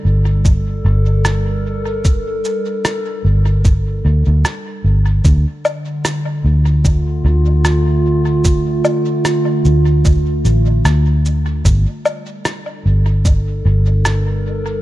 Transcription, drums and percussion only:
0, 0, Header, 1, 2, 480
1, 0, Start_track
1, 0, Key_signature, -2, "minor"
1, 0, Tempo, 800000
1, 1231, Time_signature, 4, 2, 24, 8
1, 8889, End_track
2, 0, Start_track
2, 0, Title_t, "Drums"
2, 269, Note_on_c, 9, 36, 95
2, 270, Note_on_c, 9, 82, 46
2, 329, Note_off_c, 9, 36, 0
2, 330, Note_off_c, 9, 82, 0
2, 749, Note_on_c, 9, 37, 73
2, 749, Note_on_c, 9, 82, 46
2, 809, Note_off_c, 9, 37, 0
2, 809, Note_off_c, 9, 82, 0
2, 1228, Note_on_c, 9, 82, 46
2, 1229, Note_on_c, 9, 36, 93
2, 1288, Note_off_c, 9, 82, 0
2, 1289, Note_off_c, 9, 36, 0
2, 1467, Note_on_c, 9, 82, 26
2, 1527, Note_off_c, 9, 82, 0
2, 1709, Note_on_c, 9, 37, 71
2, 1709, Note_on_c, 9, 82, 46
2, 1769, Note_off_c, 9, 37, 0
2, 1769, Note_off_c, 9, 82, 0
2, 2189, Note_on_c, 9, 36, 94
2, 2189, Note_on_c, 9, 82, 48
2, 2249, Note_off_c, 9, 36, 0
2, 2249, Note_off_c, 9, 82, 0
2, 2669, Note_on_c, 9, 37, 72
2, 2669, Note_on_c, 9, 82, 47
2, 2729, Note_off_c, 9, 37, 0
2, 2729, Note_off_c, 9, 82, 0
2, 3148, Note_on_c, 9, 36, 93
2, 3148, Note_on_c, 9, 82, 48
2, 3208, Note_off_c, 9, 36, 0
2, 3208, Note_off_c, 9, 82, 0
2, 3390, Note_on_c, 9, 77, 56
2, 3390, Note_on_c, 9, 82, 26
2, 3450, Note_off_c, 9, 77, 0
2, 3450, Note_off_c, 9, 82, 0
2, 3629, Note_on_c, 9, 37, 69
2, 3629, Note_on_c, 9, 82, 49
2, 3689, Note_off_c, 9, 37, 0
2, 3689, Note_off_c, 9, 82, 0
2, 4108, Note_on_c, 9, 36, 92
2, 4109, Note_on_c, 9, 82, 48
2, 4168, Note_off_c, 9, 36, 0
2, 4169, Note_off_c, 9, 82, 0
2, 4588, Note_on_c, 9, 37, 71
2, 4588, Note_on_c, 9, 82, 48
2, 4648, Note_off_c, 9, 37, 0
2, 4648, Note_off_c, 9, 82, 0
2, 5067, Note_on_c, 9, 82, 49
2, 5068, Note_on_c, 9, 36, 94
2, 5127, Note_off_c, 9, 82, 0
2, 5128, Note_off_c, 9, 36, 0
2, 5307, Note_on_c, 9, 77, 58
2, 5307, Note_on_c, 9, 82, 27
2, 5367, Note_off_c, 9, 77, 0
2, 5367, Note_off_c, 9, 82, 0
2, 5550, Note_on_c, 9, 37, 70
2, 5550, Note_on_c, 9, 82, 50
2, 5610, Note_off_c, 9, 37, 0
2, 5610, Note_off_c, 9, 82, 0
2, 5790, Note_on_c, 9, 82, 27
2, 5850, Note_off_c, 9, 82, 0
2, 6030, Note_on_c, 9, 36, 92
2, 6030, Note_on_c, 9, 82, 49
2, 6090, Note_off_c, 9, 36, 0
2, 6090, Note_off_c, 9, 82, 0
2, 6270, Note_on_c, 9, 82, 28
2, 6330, Note_off_c, 9, 82, 0
2, 6511, Note_on_c, 9, 37, 72
2, 6511, Note_on_c, 9, 82, 50
2, 6571, Note_off_c, 9, 37, 0
2, 6571, Note_off_c, 9, 82, 0
2, 6752, Note_on_c, 9, 82, 28
2, 6812, Note_off_c, 9, 82, 0
2, 6991, Note_on_c, 9, 36, 97
2, 6992, Note_on_c, 9, 82, 50
2, 7051, Note_off_c, 9, 36, 0
2, 7052, Note_off_c, 9, 82, 0
2, 7233, Note_on_c, 9, 77, 60
2, 7233, Note_on_c, 9, 82, 28
2, 7293, Note_off_c, 9, 77, 0
2, 7293, Note_off_c, 9, 82, 0
2, 7471, Note_on_c, 9, 37, 73
2, 7471, Note_on_c, 9, 82, 51
2, 7531, Note_off_c, 9, 37, 0
2, 7531, Note_off_c, 9, 82, 0
2, 7950, Note_on_c, 9, 36, 96
2, 7951, Note_on_c, 9, 82, 51
2, 8010, Note_off_c, 9, 36, 0
2, 8011, Note_off_c, 9, 82, 0
2, 8431, Note_on_c, 9, 37, 76
2, 8431, Note_on_c, 9, 82, 52
2, 8491, Note_off_c, 9, 37, 0
2, 8491, Note_off_c, 9, 82, 0
2, 8889, End_track
0, 0, End_of_file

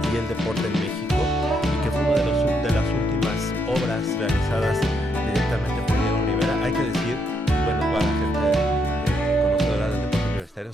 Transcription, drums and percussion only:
0, 0, Header, 1, 2, 480
1, 0, Start_track
1, 0, Key_signature, 2, "major"
1, 0, Tempo, 531444
1, 989, Time_signature, 3, 2, 24, 8
1, 9391, End_track
2, 0, Start_track
2, 0, Title_t, "Drums"
2, 33, Note_on_c, 9, 38, 56
2, 33, Note_on_c, 9, 51, 60
2, 123, Note_off_c, 9, 38, 0
2, 123, Note_off_c, 9, 51, 0
2, 352, Note_on_c, 9, 38, 70
2, 442, Note_off_c, 9, 38, 0
2, 514, Note_on_c, 9, 38, 63
2, 514, Note_on_c, 9, 51, 58
2, 604, Note_off_c, 9, 38, 0
2, 604, Note_off_c, 9, 51, 0
2, 671, Note_on_c, 9, 38, 79
2, 762, Note_off_c, 9, 38, 0
2, 993, Note_on_c, 9, 36, 104
2, 995, Note_on_c, 9, 49, 72
2, 995, Note_on_c, 9, 51, 52
2, 1084, Note_off_c, 9, 36, 0
2, 1085, Note_off_c, 9, 49, 0
2, 1085, Note_off_c, 9, 51, 0
2, 1477, Note_on_c, 9, 38, 80
2, 1477, Note_on_c, 9, 51, 56
2, 1567, Note_off_c, 9, 38, 0
2, 1567, Note_off_c, 9, 51, 0
2, 1957, Note_on_c, 9, 38, 79
2, 1957, Note_on_c, 9, 51, 53
2, 2047, Note_off_c, 9, 38, 0
2, 2047, Note_off_c, 9, 51, 0
2, 2432, Note_on_c, 9, 51, 55
2, 2434, Note_on_c, 9, 36, 96
2, 2522, Note_off_c, 9, 51, 0
2, 2525, Note_off_c, 9, 36, 0
2, 2914, Note_on_c, 9, 38, 80
2, 2914, Note_on_c, 9, 51, 61
2, 3004, Note_off_c, 9, 38, 0
2, 3004, Note_off_c, 9, 51, 0
2, 3396, Note_on_c, 9, 38, 81
2, 3396, Note_on_c, 9, 51, 58
2, 3486, Note_off_c, 9, 38, 0
2, 3486, Note_off_c, 9, 51, 0
2, 3875, Note_on_c, 9, 36, 94
2, 3876, Note_on_c, 9, 51, 56
2, 3966, Note_off_c, 9, 36, 0
2, 3966, Note_off_c, 9, 51, 0
2, 4356, Note_on_c, 9, 38, 77
2, 4356, Note_on_c, 9, 51, 58
2, 4446, Note_off_c, 9, 38, 0
2, 4446, Note_off_c, 9, 51, 0
2, 4837, Note_on_c, 9, 38, 77
2, 4837, Note_on_c, 9, 51, 54
2, 4927, Note_off_c, 9, 38, 0
2, 4927, Note_off_c, 9, 51, 0
2, 5313, Note_on_c, 9, 51, 52
2, 5314, Note_on_c, 9, 36, 101
2, 5403, Note_off_c, 9, 51, 0
2, 5405, Note_off_c, 9, 36, 0
2, 5795, Note_on_c, 9, 38, 78
2, 5795, Note_on_c, 9, 51, 54
2, 5885, Note_off_c, 9, 38, 0
2, 5885, Note_off_c, 9, 51, 0
2, 6274, Note_on_c, 9, 38, 76
2, 6274, Note_on_c, 9, 51, 53
2, 6364, Note_off_c, 9, 38, 0
2, 6364, Note_off_c, 9, 51, 0
2, 6752, Note_on_c, 9, 51, 55
2, 6753, Note_on_c, 9, 36, 102
2, 6842, Note_off_c, 9, 51, 0
2, 6843, Note_off_c, 9, 36, 0
2, 7233, Note_on_c, 9, 38, 83
2, 7233, Note_on_c, 9, 51, 61
2, 7323, Note_off_c, 9, 38, 0
2, 7323, Note_off_c, 9, 51, 0
2, 7711, Note_on_c, 9, 38, 82
2, 7711, Note_on_c, 9, 51, 60
2, 7802, Note_off_c, 9, 38, 0
2, 7802, Note_off_c, 9, 51, 0
2, 8189, Note_on_c, 9, 51, 59
2, 8190, Note_on_c, 9, 36, 95
2, 8280, Note_off_c, 9, 51, 0
2, 8281, Note_off_c, 9, 36, 0
2, 8669, Note_on_c, 9, 38, 83
2, 8669, Note_on_c, 9, 51, 58
2, 8760, Note_off_c, 9, 38, 0
2, 8760, Note_off_c, 9, 51, 0
2, 9148, Note_on_c, 9, 38, 78
2, 9148, Note_on_c, 9, 51, 54
2, 9238, Note_off_c, 9, 38, 0
2, 9238, Note_off_c, 9, 51, 0
2, 9391, End_track
0, 0, End_of_file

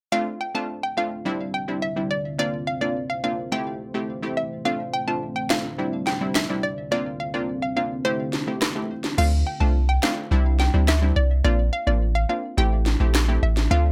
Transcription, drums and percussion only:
0, 0, Header, 1, 2, 480
1, 0, Start_track
1, 0, Key_signature, -1, "minor"
1, 0, Tempo, 566038
1, 105, Time_signature, 4, 2, 24, 8
1, 11797, End_track
2, 0, Start_track
2, 0, Title_t, "Drums"
2, 4665, Note_on_c, 9, 38, 106
2, 4673, Note_on_c, 9, 26, 88
2, 4750, Note_off_c, 9, 38, 0
2, 4757, Note_off_c, 9, 26, 0
2, 5145, Note_on_c, 9, 38, 64
2, 5230, Note_off_c, 9, 38, 0
2, 5387, Note_on_c, 9, 38, 118
2, 5394, Note_on_c, 9, 26, 96
2, 5472, Note_off_c, 9, 38, 0
2, 5479, Note_off_c, 9, 26, 0
2, 7065, Note_on_c, 9, 38, 64
2, 7149, Note_off_c, 9, 38, 0
2, 7307, Note_on_c, 9, 37, 96
2, 7307, Note_on_c, 9, 38, 113
2, 7315, Note_on_c, 9, 26, 93
2, 7392, Note_off_c, 9, 37, 0
2, 7392, Note_off_c, 9, 38, 0
2, 7399, Note_off_c, 9, 26, 0
2, 7666, Note_on_c, 9, 38, 67
2, 7750, Note_off_c, 9, 38, 0
2, 7786, Note_on_c, 9, 49, 88
2, 7871, Note_off_c, 9, 49, 0
2, 8506, Note_on_c, 9, 38, 105
2, 8513, Note_on_c, 9, 26, 85
2, 8590, Note_off_c, 9, 38, 0
2, 8598, Note_off_c, 9, 26, 0
2, 8985, Note_on_c, 9, 38, 67
2, 9069, Note_off_c, 9, 38, 0
2, 9228, Note_on_c, 9, 38, 118
2, 9235, Note_on_c, 9, 26, 98
2, 9313, Note_off_c, 9, 38, 0
2, 9320, Note_off_c, 9, 26, 0
2, 10905, Note_on_c, 9, 38, 68
2, 10990, Note_off_c, 9, 38, 0
2, 11148, Note_on_c, 9, 38, 117
2, 11155, Note_on_c, 9, 26, 93
2, 11233, Note_off_c, 9, 38, 0
2, 11240, Note_off_c, 9, 26, 0
2, 11506, Note_on_c, 9, 38, 68
2, 11591, Note_off_c, 9, 38, 0
2, 11797, End_track
0, 0, End_of_file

